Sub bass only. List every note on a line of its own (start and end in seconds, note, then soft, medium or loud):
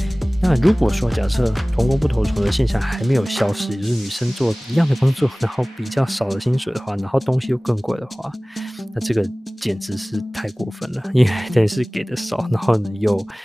0.10 0.21 G1 medium
0.33 0.44 G1 medium
0.44 0.55 G1 loud
0.56 0.67 G1 medium
0.78 0.89 G1 medium
0.89 1.00 G1 loud
1.01 1.12 G1 medium
1.23 1.34 G1 medium
1.34 1.45 G1 loud
1.46 1.57 G1 medium
1.68 1.79 G1 medium
1.79 1.90 G1 loud
1.91 2.02 G1 medium
2.13 2.24 G1 medium
2.25 2.35 G1 loud
2.36 2.47 G1 medium
2.59 2.69 G1 medium
2.70 2.81 G1 medium
2.81 2.92 G1 medium